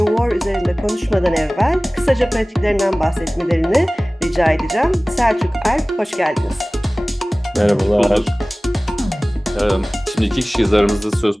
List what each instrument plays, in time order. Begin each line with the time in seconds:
0.07 synth arpeggio sound F4, percussion blips
0.17 kick
0.31 synth arpeggio sound F4
0.41 fm bass F1, open hi-hat, percussion blips
0.54 synth arpeggio sound F5
0.65 synth arpeggio sound G#4, kick
0.78 fm bass F1, percussion blips
0.89 synth arpeggio sound F4, open hi-hat
1.02 fm bass G#1
1.13 synth arpeggio sound F4, kick, percussion blips
1.26 fm bass D#1, percussion blips
1.36 fm bass F1, synth arpeggio sound F5, open hi-hat
1.50 synth arpeggio sound G#4, percussion blips
1.60 kick
1.74 fm bass G1, synth arpeggio sound F4
1.84 fm bass D#1, open hi-hat, percussion blips
1.97 fm bass F1, synth arpeggio sound F4
2.08 kick, percussion blips
2.21 fm bass F1, synth arpeggio sound F5, percussion blips
2.32 fm bass F1, synth arpeggio sound G#4, open hi-hat
2.55 synth arpeggio sound F4, kick, percussion blips
2.69 fm bass F1
2.79 synth arpeggio sound F4, open hi-hat
2.93 fm bass G#1, percussion blips
3.03 synth arpeggio sound F5, kick
3.16 fm bass D#1, synth arpeggio sound G#4
3.27 fm bass F1, open hi-hat, percussion blips
3.40 synth arpeggio sound F4
3.51 kick
3.64 synth arpeggio sound F4, percussion blips
3.75 fm bass F2, open hi-hat, percussion blips
3.88 synth arpeggio sound F5
3.98 synth arpeggio sound G#4, kick, percussion blips
4.22 fm bass F1, synth arpeggio sound F4, open hi-hat
4.35 percussion blips
4.46 synth arpeggio sound F4, kick
4.59 fm bass F1, percussion blips
4.70 synth arpeggio sound F5, open hi-hat, percussion blips
4.83 fm bass G#1, synth arpeggio sound G#4
4.94 kick, open hi-hat
5.07 fm bass D#1, synth arpeggio sound F4, percussion blips
5.17 fm bass F1, open hi-hat
5.31 synth arpeggio sound F4
5.41 kick, percussion blips
5.55 fm bass G1, synth arpeggio sound F5
5.65 fm bass D#1, synth arpeggio sound G#4, open hi-hat
5.78 fm bass F1, open hi-hat, percussion blips
5.89 synth arpeggio sound F4
6.13 synth arpeggio sound F4, open hi-hat, percussion blips
6.26 percussion blips
6.36 synth arpeggio sound F4, kick, closed hi-hat, tambourine, percussion blips
6.50 fm bass F1, snare
6.60 synth arpeggio sound F5, snare, open hi-hat, tambourine, percussion blips
6.74 fm bass G#1, synth arpeggio sound G#4, closed hi-hat
6.83 kick, snare, closed hi-hat, tambourine
6.97 fm bass D#1, synth arpeggio sound F4, percussion blips
7.08 fm bass F1, open hi-hat, tambourine
7.21 synth arpeggio sound F4, closed hi-hat, percussion blips
7.32 kick, closed hi-hat, tambourine, percussion blips
7.44 synth arpeggio sound F5, closed hi-hat
7.55 fm bass F2, synth arpeggio sound G#4, mid tom, open hi-hat, tambourine
7.69 closed hi-hat, percussion blips
7.79 synth arpeggio sound F4, kick, snare, closed hi-hat, tambourine
8.03 fm bass F1, synth arpeggio sound F4, open hi-hat, tambourine, percussion blips
8.16 closed hi-hat
8.26 synth arpeggio sound F5, kick, closed hi-hat, tambourine
8.40 fm bass F1, synth arpeggio sound G#4, snare, percussion blips
8.50 open hi-hat, tambourine
8.64 fm bass G#1, synth arpeggio sound F4, closed hi-hat
8.75 kick, snare, closed hi-hat, tambourine, percussion blips
8.88 fm bass D#1, synth arpeggio sound F4, closed hi-hat, percussion blips
8.98 fm bass F1, mid tom, open hi-hat, tambourine
9.12 synth arpeggio sound F5, snare, closed hi-hat, percussion blips
9.22 synth arpeggio sound G#4, kick, closed hi-hat, tambourine
9.36 fm bass G1
9.46 fm bass D#1, synth arpeggio sound F4, snare, open hi-hat, tambourine, percussion blips
9.59 fm bass F1, closed hi-hat
9.69 synth arpeggio sound F4, kick, closed hi-hat, tambourine, percussion blips
9.83 fm bass F1, snare, tambourine, percussion blips
9.94 fm bass F1, synth arpeggio sound F5, open hi-hat
10.07 synth arpeggio sound G#4, closed hi-hat, tambourine
10.17 kick, closed hi-hat, tambourine, percussion blips
10.31 fm bass F1, synth arpeggio sound F4, snare
10.41 snare, open hi-hat, tambourine
10.55 fm bass G#1, synth arpeggio sound F4, closed hi-hat, percussion blips
10.65 kick, snare, closed hi-hat, tambourine
10.78 fm bass D#1, synth arpeggio sound F5
10.89 fm bass F1, synth arpeggio sound G#4, open hi-hat, tambourine, percussion blips
11.02 closed hi-hat
11.12 synth arpeggio sound F4, kick, closed hi-hat, tambourine